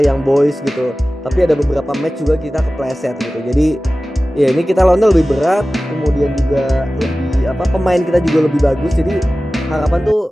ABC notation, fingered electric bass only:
X:1
M:4/4
L:1/16
Q:"Swing 16ths" 1/4=95
K:C
V:1 name="Fingered electric bass" clef=bass
z16 | z16 | C,,2 z C,, C,2 C,,2 C,2 C,,2 E,,2 B,,,2 | C,,2 z C,, C,2 C,,2 E,,2 D,,2 C,,2 D,,2 |]